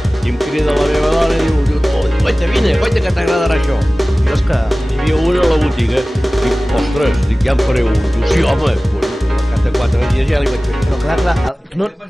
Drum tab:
RD |x---x---x---x---xxx-x-x-x-x-x-x-|x---x---x-x-x---x---x---x---x---|x---x---x---x---x---x---x---x---|x---x---x-x-x---x---x---x---x---|
SD |--o-----o-o-----ooo-o-o-o-o-o-o-|--------o---------o-----o-o---o-|--o-----o-o-------------o-o---o-|--------o---------o-----o-o---o-|
BD |o---o---------------------------|o---o-----------o-----------o---|o---o---------------o-------o---|o---o-----------o-----------o---|

RD |x---x---x-x-xxxxx---x-x---x---x-|x---x---x-x-x---x---x---x---x---|x---x---x---x---x---x---x---x---|x---x---x-x-x---x---x---x---x---|
SD |--o-o-o---o-ooooo-o---o-o---o---|--------o---------o-----o-o---o-|--o-----o-o-------------o-o---o-|--------o---------o-----o-o---o-|
BD |o-------o-----------------------|o---o-----------o-----------o---|o---o---------------o-------o---|o---o-----------o-----------o---|